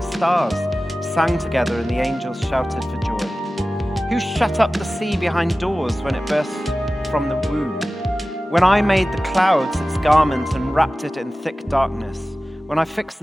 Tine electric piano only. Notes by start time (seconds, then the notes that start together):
Already playing: D3 G3 A#3 D4 F4 F#4
0.04 G4
1.26 D3 G3 A#3 F4
2.42 G3 A#3 D4 G4
3.02 G3 A#3 D4 G4
3.57 D3 G3 A#3 F4
5.11 G#3 A#3 D#4 F#4
5.21 G4
6.09 G#3 A#3 D#4 G4
7.42 A#3 D#4 G4 G#4
8.57 A#3 D4 E4 G4
9.17 A#3 D4 E4 A#4
9.73 A#3 D4 E4 G4
11.64 G#3 C4
11.68 D#4 G4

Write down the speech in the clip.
stars sang together and the angels shouted for joy? Who shut up the sea behind doors when it burst from the womb? When I made the clouds its garment and wrapped it in thick darkness, when I fixed